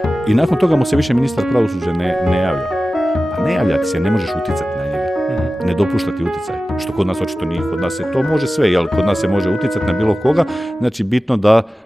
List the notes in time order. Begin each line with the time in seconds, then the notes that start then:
0.04 G#4 A#4, frame drum
0.28 F#4
0.48 F#4 G#4, frame drum
0.70 D#4
0.94 frame drum
1.15 A#3
1.37 C#4, frame drum
1.60 frame drum
1.82 G#4, frame drum
2.04 F#4 C#5
2.26 G#4, frame drum
2.50 D#5
2.70 F#4 C#5, frame drum
2.93 D#4 E5
3.15 D#5, frame drum
3.38 A#3
3.60 C#4 C#5, frame drum
3.82 A#4, frame drum
4.04 G#4 B4, frame drum
4.27 F#4 D#5
4.48 G#4 C#5, frame drum
4.93 F#4, frame drum
5.15 D#4
5.38 frame drum
5.60 A#3
5.82 C#4, frame drum
6.03 frame drum
6.26 G#4
6.47 F#4, frame drum
6.69 D#4, frame drum
6.92 E4
7.14 D#4 F#4
7.36 D#4 G#4
7.56 E4 A#4, frame drum
7.77 B4
7.99 C#5, frame drum
8.03 C#4
8.21 B4, frame drum
8.26 D#4
8.44 A#4
8.66 G#4
8.87 D#5
8.92 D#4, frame drum
9.10 C#5
9.14 E4
9.34 D#4 B4
9.58 D#4
9.80 D#4, frame drum
10.25 C#4, frame drum
10.48 D#4, frame drum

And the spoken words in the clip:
i nakon toga mu se više ministar pravosuđa ne, ne javlja. Pa ne javljati se, ne možeš uticati na njega. mm Ne dopuštati uticaj. Što kod nas očito nije. Kod nas se to može sve, jel kod nas se može uticati na bilo koga. Znači bitno da